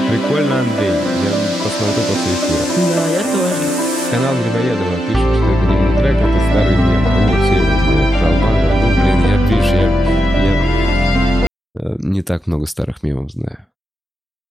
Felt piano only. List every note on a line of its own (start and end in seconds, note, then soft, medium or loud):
0.00 0.17 C4 medium
0.23 0.44 D4 medium
0.50 0.71 E4 medium
0.78 0.98 D4 loud
1.05 1.25 C4 medium
1.32 1.53 D4 medium
1.60 1.80 E4 medium
1.87 2.08 D4 medium
2.15 2.35 C4 medium
2.42 2.62 D4 medium
2.70 2.90 E4 medium
2.97 3.17 D4 loud
3.24 3.44 C4 medium
3.51 3.71 D4 medium
3.78 3.98 E4 medium
5.15 5.35 G4 loud
5.42 5.62 E4 medium
5.69 5.89 E4 medium
5.97 6.17 D4 medium
6.24 6.44 E4 medium
6.51 6.71 D4 medium
6.78 6.98 C4 medium
7.05 7.26 B3 medium
7.33 7.53 G4 loud
7.60 7.80 E4 medium
7.87 8.08 E4 medium
8.15 8.35 D4 medium
8.42 8.62 E4 medium
8.70 8.90 D4 medium
8.97 9.17 C4 medium
9.24 9.44 B3 medium
9.52 9.72 F4 loud
9.79 9.99 E4 medium
10.06 10.26 E4 medium
10.33 10.53 D4 medium
10.61 10.81 E4 medium
10.88 11.08 D4 medium
11.15 11.35 C4 loud
11.42 11.47 B3 medium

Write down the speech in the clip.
Прикольно, Андрей. Я посмотрю после эфира. Да, я тоже. Канал Грибоедова пишет, что это не внутряк, это старый мем. Думал, все его знают. Про алмаза. Ну, блин, я, видишь, я, я э, не так много старых мемов знаю.